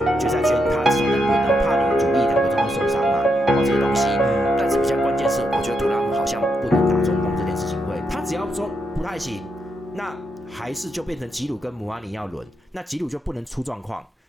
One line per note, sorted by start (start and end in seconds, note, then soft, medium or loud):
0.00 0.82 D#1 medium
0.00 0.83 D#2 medium
0.00 0.89 D#4 medium
0.00 0.26 F#4 medium
0.00 0.65 A#4 medium
0.00 0.44 D#5 medium
0.00 0.06 F#5 medium
0.06 0.38 F#5 medium
0.26 0.58 F#4 medium
0.44 0.77 D#5 medium
0.65 0.86 A#4 medium
0.86 3.44 C#2 medium
0.86 1.19 G#5 loud
1.07 1.41 G#4 medium
1.29 1.63 F5 medium
1.49 1.84 C#5 medium
1.70 2.05 F5 medium
1.90 2.26 G#4 medium
2.14 2.49 F5 medium
2.36 2.71 C#5 medium
2.58 2.93 G#5 medium
2.81 3.16 G#4 medium
3.03 3.39 F5 medium
3.25 3.62 C#5 medium
3.47 6.69 C#2 medium
3.47 3.86 G#5 medium
3.72 4.10 G#4 medium
3.96 4.35 F5 medium
4.19 4.60 C#5 medium
4.45 4.87 F5 medium
4.71 5.14 G#4 medium
4.98 5.42 F5 medium
5.25 5.70 C#5 medium
5.53 6.00 G#5 medium
5.81 6.31 G#4 medium
6.12 6.61 F5 medium
6.42 6.72 C#5 medium
6.71 11.28 D#2 medium
6.71 11.29 A#2 medium
6.71 11.29 F#3 medium
6.71 11.29 A#3 medium
6.71 11.29 D#4 medium
6.71 11.30 F#4 medium